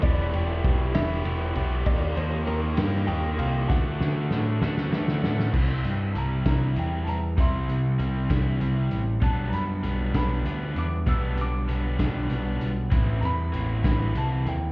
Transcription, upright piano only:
\new Staff \with { instrumentName = "Upright piano" } { \time 6/8 \key c \lydian \tempo 4. = 65 d''4. e''4 r8 | d''8 c''8 bes'4 g''8 f''8 | fis''2~ fis''8 r8 | r4 <a'' bes''>8 bes''8 g''8 <a'' bes''>8 |
<e'' c'''>2 r4 | a''8 <bes'' b''>4 b''4 d'''8 | e'''8 d'''2 r8 | r8 <bes'' b''>4. a''8 g''8 | }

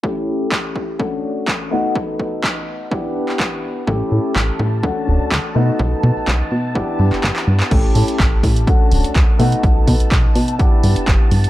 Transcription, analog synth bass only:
\new Staff \with { instrumentName = "Analog synth bass" } { \clef bass \time 4/4 \key a \mixolydian \tempo 4 = 125 r1 | r1 | a,,16 r16 a,16 r16 a,,16 r16 a,8 d,16 r16 d,,16 d,16 d,16 r16 b,16 r16 | b,,16 r16 b,16 b,,16 b,,16 r16 b,8 g,,16 r16 g,16 g,,16 g,,16 r16 g,16 r16 |
a,,16 r16 a,16 r16 a,,16 r16 a,8 d,16 r16 d,,16 d,16 d,16 r16 b,16 r16 | b,,16 r16 b,16 b,,16 b,,16 r16 b,8 g,,16 r16 g,16 g,,16 g,,16 r16 g,16 r16 | }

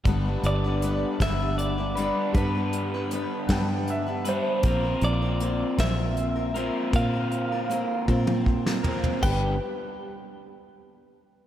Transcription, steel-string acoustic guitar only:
\new Staff \with { instrumentName = "Steel-string acoustic guitar" } { \time 6/8 \key g \mixolydian \tempo 4. = 52 <g, d g b d' b'>16 <g b d' b'>8 <g b d' b'>16 <g b d' b'>8 <g, d g b d' b'>16 <g b d' b'>8 <g b d' b'>16 <g b d' b'>8 | <g, d g b d' b'>16 <g b d' b'>8 <g b d' b'>16 <g b d' b'>8 <g, d g b d' b'>16 <g b d' b'>8 <g b d' b'>16 <g d'>8 | <bes c' f' bes'>16 <c' f' bes'>8 <c' f' bes'>16 <bes c' f' bes'>8 <bes c' f' bes'>16 <c' f' bes'>8 <c' f' bes'>16 <bes c' f' bes'>8 | <bes c' f' bes'>16 <c' f' bes'>8 <c' f' bes'>16 <bes c' f' bes'>8 <bes c' f' bes'>16 <c' f' bes'>8 <c' f' bes'>16 <bes c' f' bes'>8 |
<g, d g d' g' b'>8 r2 r8 | }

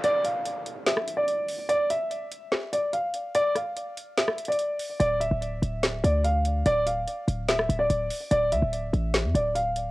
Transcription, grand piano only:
\new Staff \with { instrumentName = "Grand piano" } { \time 4/4 \key d \minor \tempo 4 = 145 d''8 f''4. e''8. d''4~ d''16 | d''8 e''2 d''8 f''4 | d''8 f''4. e''8. d''4~ d''16 | d''8 e''2 d''8 f''4 |
d''8 f''4. e''8. d''4~ d''16 | d''8 e''2 d''8 f''4 | }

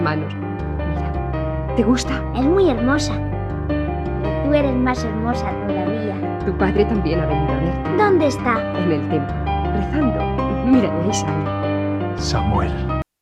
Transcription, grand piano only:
\new Staff \with { instrumentName = "Grand piano" } { \time 4/4 \key c \minor \tempo 4 = 166 <d d' d''>4 <f f' g'>4 <d d' d''>8 <f f' g'>8 <f f' g'>8 <ees ees' ees''>8~ | <ees ees' ees''>8 <g g' c''>4 <ees ees' ees''>4 <g g' c''>4 <d d' d''>8 | <d d' d''>4 <f f' g'>4 <d d' d''>8 <f f' g'>8 <f f' g'>8 <ees ees' ees''>8~ | <ees ees' ees''>8 <g g' c''>4 <ees ees' ees''>4 <g g' c''>4 <d d' d''>8 |
<d d' d''>4 <f f' g'>4 <d d' d''>8 <f f' g'>8 <f f' g'>8 <ees ees' ees''>8 | <g g' g''>8 <c' c'' c'''>4 <ees ees' ees''>4 <g g' g''>4 <d' d'' d'''>8 | <d d' d''>4 <f f' f''>4 <g g' g''>8 <f f' f''>4 <ees' ees'' ees'''>8 | <g g' g''>8 <c' c'' c'''>4 <ees ees' ees''>4 <g g' g''>4 <d' d'' d'''>8 |
<d d' d''>4 <f f' f''>4 <g g' g''>8 <f f' f''>4 <ees' ees'' ees'''>8 | }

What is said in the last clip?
manos. Mira, ¿te gusta? Es muy hermosa. Pero tú eres más hermosa todavía. Tu padre también ha venido a verte. ¿Dónde está? En el templo, rezando. Mírale, ahí sale. Samuel,